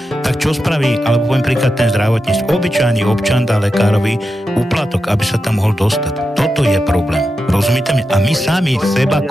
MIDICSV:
0, 0, Header, 1, 3, 480
1, 0, Start_track
1, 0, Tempo, 483481
1, 108, Time_signature, 12, 3, 24, 8
1, 9203, End_track
2, 0, Start_track
2, 0, Title_t, "Balafon"
2, 0, Program_c, 0, 12
2, 1062, Note_on_c, 0, 74, 85
2, 1542, Note_on_c, 0, 72, 84
2, 1560, Note_off_c, 0, 74, 0
2, 1778, Note_on_c, 0, 74, 88
2, 1793, Note_off_c, 0, 72, 0
2, 2254, Note_on_c, 0, 76, 95
2, 2278, Note_off_c, 0, 74, 0
2, 2484, Note_off_c, 0, 76, 0
2, 2488, Note_on_c, 0, 72, 75
2, 2730, Note_on_c, 0, 74, 94
2, 2746, Note_off_c, 0, 72, 0
2, 3186, Note_off_c, 0, 74, 0
2, 3204, Note_on_c, 0, 74, 79
2, 3440, Note_off_c, 0, 74, 0
2, 3452, Note_on_c, 0, 71, 62
2, 3686, Note_off_c, 0, 71, 0
2, 3698, Note_on_c, 0, 71, 62
2, 5106, Note_off_c, 0, 71, 0
2, 5876, Note_on_c, 0, 74, 82
2, 6097, Note_off_c, 0, 74, 0
2, 6135, Note_on_c, 0, 77, 88
2, 6371, Note_off_c, 0, 77, 0
2, 6371, Note_on_c, 0, 76, 82
2, 6609, Note_off_c, 0, 76, 0
2, 6611, Note_on_c, 0, 74, 82
2, 6840, Note_on_c, 0, 77, 87
2, 6849, Note_off_c, 0, 74, 0
2, 7083, Note_off_c, 0, 77, 0
2, 7097, Note_on_c, 0, 76, 82
2, 7570, Note_on_c, 0, 74, 73
2, 7578, Note_off_c, 0, 76, 0
2, 7808, Note_off_c, 0, 74, 0
2, 7808, Note_on_c, 0, 76, 76
2, 8024, Note_off_c, 0, 76, 0
2, 8038, Note_on_c, 0, 74, 85
2, 8282, Note_off_c, 0, 74, 0
2, 8285, Note_on_c, 0, 72, 74
2, 8725, Note_off_c, 0, 72, 0
2, 8765, Note_on_c, 0, 71, 70
2, 8981, Note_off_c, 0, 71, 0
2, 9000, Note_on_c, 0, 74, 68
2, 9203, Note_off_c, 0, 74, 0
2, 9203, End_track
3, 0, Start_track
3, 0, Title_t, "Kora"
3, 0, Program_c, 1, 46
3, 0, Note_on_c, 1, 53, 68
3, 0, Note_on_c, 1, 60, 70
3, 0, Note_on_c, 1, 67, 58
3, 0, Note_on_c, 1, 71, 57
3, 108, Note_on_c, 1, 50, 70
3, 110, Note_on_c, 1, 62, 61
3, 132, Note_off_c, 1, 71, 0
3, 158, Note_off_c, 1, 53, 0
3, 588, Note_on_c, 1, 71, 55
3, 648, Note_off_c, 1, 60, 0
3, 821, Note_off_c, 1, 62, 0
3, 825, Note_on_c, 1, 62, 70
3, 827, Note_off_c, 1, 62, 0
3, 827, Note_on_c, 1, 62, 60
3, 1024, Note_off_c, 1, 67, 0
3, 1311, Note_on_c, 1, 65, 60
3, 1554, Note_on_c, 1, 48, 70
3, 1598, Note_off_c, 1, 50, 0
3, 1613, Note_off_c, 1, 71, 0
3, 1787, Note_off_c, 1, 65, 0
3, 1791, Note_on_c, 1, 65, 58
3, 2272, Note_on_c, 1, 55, 63
3, 2494, Note_off_c, 1, 62, 0
3, 2507, Note_on_c, 1, 62, 57
3, 2990, Note_on_c, 1, 67, 58
3, 2991, Note_on_c, 1, 43, 70
3, 3039, Note_off_c, 1, 48, 0
3, 3039, Note_off_c, 1, 55, 0
3, 3294, Note_off_c, 1, 65, 0
3, 3475, Note_on_c, 1, 76, 55
3, 3707, Note_off_c, 1, 67, 0
3, 3709, Note_on_c, 1, 55, 72
3, 3711, Note_on_c, 1, 67, 57
3, 4174, Note_off_c, 1, 62, 0
3, 4193, Note_on_c, 1, 71, 55
3, 4435, Note_on_c, 1, 53, 66
3, 4481, Note_off_c, 1, 43, 0
3, 4481, Note_off_c, 1, 55, 0
3, 4495, Note_off_c, 1, 76, 0
3, 4670, Note_off_c, 1, 71, 0
3, 4674, Note_on_c, 1, 71, 56
3, 5113, Note_off_c, 1, 67, 0
3, 5157, Note_on_c, 1, 60, 66
3, 5394, Note_on_c, 1, 67, 57
3, 5874, Note_on_c, 1, 62, 64
3, 5876, Note_on_c, 1, 50, 69
3, 5895, Note_off_c, 1, 71, 0
3, 5922, Note_off_c, 1, 53, 0
3, 6355, Note_on_c, 1, 71, 53
3, 6415, Note_off_c, 1, 60, 0
3, 6596, Note_off_c, 1, 62, 0
3, 6600, Note_on_c, 1, 62, 66
3, 6602, Note_off_c, 1, 62, 0
3, 6602, Note_on_c, 1, 62, 61
3, 6796, Note_off_c, 1, 67, 0
3, 7081, Note_on_c, 1, 65, 56
3, 7325, Note_on_c, 1, 48, 70
3, 7362, Note_off_c, 1, 50, 0
3, 7384, Note_off_c, 1, 71, 0
3, 7556, Note_off_c, 1, 65, 0
3, 7560, Note_on_c, 1, 65, 52
3, 8040, Note_on_c, 1, 55, 65
3, 8270, Note_off_c, 1, 62, 0
3, 8755, Note_on_c, 1, 43, 69
3, 8757, Note_on_c, 1, 67, 65
3, 8801, Note_off_c, 1, 48, 0
3, 8801, Note_off_c, 1, 55, 0
3, 9063, Note_off_c, 1, 65, 0
3, 9203, Note_off_c, 1, 43, 0
3, 9203, Note_off_c, 1, 67, 0
3, 9203, End_track
0, 0, End_of_file